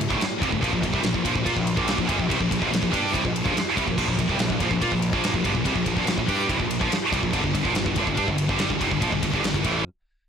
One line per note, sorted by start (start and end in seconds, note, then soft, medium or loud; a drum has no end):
0.01 ride medium
0.09 0.19 D1 medium
0.09 0.19 D2 medium
0.09 0.20 A2 loud
0.09 kick loud
0.20 muted picked electric bass stroke soft
0.20 muted distorted electric guitar stroke medium
0.20 snare loud
0.20 ride medium
0.41 0.51 F1 medium
0.41 0.51 F2 medium
0.41 0.51 C3 medium
0.41 kick loud
0.41 ride medium
0.51 0.62 D1 medium
0.51 0.62 D2 medium
0.51 0.62 A2 medium
0.51 kick medium
0.62 0.72 A#1 loud
0.62 0.72 A#2 medium
0.62 0.72 F3 loud
0.62 kick loud
0.62 ride medium
0.73 0.82 A#1 medium
0.73 0.83 A#2 medium
0.73 0.84 F3 medium
0.73 kick medium
0.83 0.92 A#1 medium
0.83 0.94 A#2 medium
0.83 0.94 F3 medium
0.83 kick medium
0.83 ride medium
0.94 1.02 C2 medium
0.94 1.03 C3 medium
0.94 1.04 G3 medium
0.94 kick medium
1.03 1.13 A#1 medium
1.03 1.12 A#2 medium
1.03 1.13 F3 medium
1.03 snare loud
1.03 ride medium
1.13 1.24 A#1 medium
1.13 1.23 A#2 medium
1.13 1.24 F3 medium
1.13 kick medium
1.25 1.35 A#1 medium
1.25 1.33 A#2 loud
1.25 1.34 F3 medium
1.25 kick medium
1.25 ride medium
1.34 1.45 A#1 medium
1.34 1.45 A#2 medium
1.34 1.46 F3 medium
1.34 kick medium
1.45 1.55 A#2 loud
1.45 1.55 A#3 medium
1.45 1.55 F4 loud
1.45 kick medium
1.45 ride loud
1.56 1.76 A#1 medium
1.56 1.73 A#2 medium
1.56 1.73 F3 medium
1.56 kick medium
1.67 ride medium
1.77 1.96 A#1 loud
1.77 1.97 A#2 medium
1.77 1.97 F3 medium
1.77 1.98 A#3 medium
1.77 kick loud
1.88 snare loud
1.88 ride loud
1.98 2.08 A#1 medium
1.98 2.08 A#2 medium
1.98 2.08 F3 medium
1.98 kick medium
2.09 2.18 G1 medium
2.09 2.18 G2 medium
2.09 2.18 D3 medium
2.09 kick medium
2.09 ride medium
2.19 2.29 A#1 medium
2.19 2.28 A#2 medium
2.19 2.28 F3 medium
2.19 kick medium
2.29 2.39 C2 medium
2.29 2.39 C3 loud
2.29 2.39 G3 medium
2.29 kick medium
2.29 ride loud
2.40 2.50 A#1 medium
2.40 2.48 A#2 medium
2.40 2.49 F3 medium
2.40 kick medium
2.50 2.61 A#1 medium
2.50 2.58 A#2 medium
2.50 2.59 F3 medium
2.50 kick medium
2.50 ride medium
2.59 2.71 A#1 medium
2.59 2.70 A#2 medium
2.59 2.70 F3 medium
2.59 kick medium
2.71 2.81 A#1 medium
2.71 2.79 A#2 medium
2.71 2.79 F3 medium
2.71 snare loud
2.71 ride medium
2.80 2.92 A#1 medium
2.80 2.92 A#2 medium
2.80 2.91 F3 medium
2.80 kick medium
2.91 3.12 G2 medium
2.91 3.11 G3 medium
2.91 3.12 D4 loud
2.91 3.12 G4 loud
2.91 kick medium
2.91 ride medium
3.11 3.23 C2 loud
3.11 3.22 C3 medium
3.11 3.23 G3 loud
3.11 kick loud
3.15 ride medium
3.23 3.44 A#1 medium
3.23 3.40 A#2 medium
3.23 3.41 F3 medium
3.23 kick medium
3.36 ride medium
3.43 3.55 A#1 medium
3.43 3.54 A#2 medium
3.43 3.55 F3 loud
3.43 kick loud
3.56 muted picked electric bass stroke soft
3.56 muted distorted electric guitar stroke medium
3.56 snare loud
3.56 ride medium
3.77 3.86 C2 medium
3.77 3.87 C3 medium
3.77 3.87 G3 medium
3.77 kick loud
3.77 ride medium
3.87 3.97 A#1 medium
3.87 3.96 A#2 medium
3.87 3.96 F3 medium
3.87 kick medium
3.97 4.07 A#1 medium
3.97 4.06 A#2 medium
3.97 4.06 F3 loud
3.97 kick loud
3.97 crash loud
4.07 4.18 A#1 medium
4.07 4.16 A#2 medium
4.07 4.16 F3 medium
4.07 kick medium
4.17 4.28 A#1 medium
4.17 4.26 A#2 medium
4.17 4.27 F3 medium
4.17 kick medium
4.17 ride medium
4.26 4.38 C2 medium
4.26 4.37 C3 medium
4.26 4.37 G3 medium
4.26 kick medium
4.37 4.49 A#1 medium
4.37 4.47 A#2 medium
4.37 4.47 F3 medium
4.37 snare loud
4.37 ride medium
4.41 4.51 F3 medium
4.48 4.59 A#1 medium
4.48 4.57 A#2 medium
4.48 4.59 F3 medium
4.48 kick medium
4.58 4.70 A#1 medium
4.58 4.68 A#2 medium
4.58 4.68 F3 loud
4.58 kick medium
4.58 ride medium
4.69 4.81 A#1 medium
4.69 4.81 A#2 medium
4.69 4.81 F3 medium
4.69 kick medium
4.81 4.91 A#2 medium
4.81 4.91 A#3 medium
4.81 4.92 F4 loud
4.81 kick medium
4.81 ride medium
4.91 5.11 A#1 medium
4.91 5.08 A#2 medium
4.91 5.09 F3 medium
4.91 kick medium
5.02 ride medium
5.12 5.33 A#1 medium
5.12 5.32 A#2 medium
5.12 5.32 F3 medium
5.12 5.34 A#3 loud
5.12 kick loud
5.24 snare loud
5.24 ride loud
5.33 5.44 A#1 medium
5.33 5.44 A#2 medium
5.33 5.44 F3 medium
5.33 kick medium
5.44 5.54 G1 medium
5.44 5.54 G2 medium
5.44 5.54 D3 medium
5.44 kick medium
5.44 ride medium
5.54 5.65 A#1 medium
5.54 5.63 A#2 medium
5.54 5.64 F3 medium
5.54 kick medium
5.64 5.75 C2 loud
5.64 5.74 C3 loud
5.64 5.75 G3 medium
5.64 kick medium
5.64 ride loud
5.75 5.85 A#1 medium
5.75 5.84 A#2 medium
5.75 5.84 F3 medium
5.75 kick medium
5.85 5.96 A#1 medium
5.85 5.94 A#2 medium
5.85 5.95 F3 medium
5.85 kick medium
5.85 ride medium
5.96 6.05 A#1 medium
5.96 6.04 A#2 medium
5.96 6.05 F3 loud
5.96 kick medium
6.05 6.16 A#1 medium
6.05 6.15 A#2 medium
6.05 6.15 F3 medium
6.05 snare loud
6.05 ride loud
6.16 6.28 A#1 medium
6.16 6.28 A#2 medium
6.16 6.28 F3 medium
6.16 kick medium
6.27 6.48 G2 medium
6.27 6.47 G3 loud
6.27 6.48 D4 medium
6.27 6.48 G4 loud
6.27 kick medium
6.27 ride medium
6.48 6.59 C2 loud
6.48 6.58 C3 medium
6.48 6.59 G3 loud
6.48 kick loud
6.48 ride medium
6.58 6.79 A#1 medium
6.58 6.76 A#2 medium
6.58 6.77 F3 medium
6.58 kick medium
6.71 ride medium
6.80 6.89 A#1 loud
6.80 6.90 A#2 medium
6.80 6.91 F3 medium
6.80 kick loud
6.89 muted picked electric bass stroke soft
6.89 muted distorted electric guitar stroke medium
6.89 snare loud
6.89 ride medium
7.12 7.22 C2 medium
7.12 7.22 C3 medium
7.12 7.22 G3 medium
7.12 kick loud
7.12 ride medium
7.23 7.33 A#1 medium
7.23 7.32 A#2 medium
7.23 7.33 F3 medium
7.23 kick medium
7.33 7.43 G1 loud
7.33 7.43 G2 loud
7.33 7.43 D3 loud
7.33 kick loud
7.33 ride medium
7.44 7.54 G1 medium
7.44 7.53 G2 medium
7.44 7.53 D3 medium
7.44 kick medium
7.54 7.64 G1 medium
7.54 7.63 G2 medium
7.54 7.64 D3 medium
7.54 kick medium
7.54 ride medium
7.63 7.73 A#1 medium
7.63 7.74 A#2 medium
7.63 7.74 F3 loud
7.63 kick medium
7.73 7.84 G1 medium
7.73 7.85 G2 medium
7.73 7.85 D3 medium
7.73 snare loud
7.73 ride medium
7.86 7.96 G1 medium
7.86 7.96 G2 medium
7.86 7.97 D3 medium
7.86 kick medium
7.96 8.06 G1 medium
7.96 8.07 G2 loud
7.96 8.07 D3 loud
7.96 kick medium
7.96 ride medium
8.07 8.17 G1 medium
8.07 8.18 G2 medium
8.07 8.18 D3 medium
8.07 kick medium
8.15 8.27 G2 loud
8.15 8.27 G3 loud
8.15 8.26 D4 loud
8.15 kick medium
8.15 ride medium
8.19 8.28 D4 loud
8.28 8.47 G1 medium
8.28 8.45 G2 medium
8.28 8.45 D3 medium
8.28 kick medium
8.38 ride medium
8.49 8.68 G1 medium
8.49 8.69 G2 medium
8.49 8.69 D3 medium
8.49 8.70 G3 medium
8.49 kick loud
8.59 snare loud
8.59 ride loud
8.70 8.80 G1 medium
8.70 8.79 G2 medium
8.70 8.80 D3 medium
8.70 kick medium
8.80 8.90 F1 medium
8.80 8.89 F2 medium
8.80 8.89 C3 loud
8.80 kick medium
8.80 ride medium
8.89 9.01 G1 medium
8.89 8.99 G2 medium
8.89 9.00 D3 medium
8.89 kick medium
8.99 9.11 A#1 medium
8.99 9.10 A#2 medium
8.99 9.11 F3 loud
8.99 kick medium
8.99 ride loud
9.11 9.22 G1 medium
9.11 9.20 G2 medium
9.11 9.21 D3 medium
9.11 kick medium
9.21 9.32 G1 medium
9.21 9.30 G2 medium
9.21 9.31 D3 medium
9.21 kick medium
9.21 ride medium
9.31 9.42 G1 medium
9.31 9.40 G2 medium
9.31 9.41 D3 medium
9.31 kick medium
9.42 9.53 G1 medium
9.42 9.52 G2 medium
9.42 9.53 D3 medium
9.42 snare loud
9.42 ride loud
9.53 9.63 G1 medium
9.53 9.63 G2 medium
9.53 9.64 D3 medium
9.53 kick medium
9.64 9.84 A1 medium
9.64 9.84 A2 medium
9.64 9.84 E3 medium
9.64 9.84 A3 medium
9.64 kick medium
9.64 ride medium